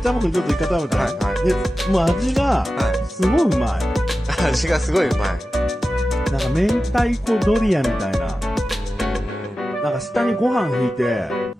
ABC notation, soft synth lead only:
X:1
M:4/4
L:1/16
Q:1/4=104
K:Bm
V:1 name="Soft synth lead"
z3 d2 z d2 B3 z c z B z | z3 c2 z d2 c z2 B z4 | z3 d2 z d2 B3 z c z B z | z3 c2 z d2 c z2 B z4 |
z3 d2 z d2 B3 z c z B z |]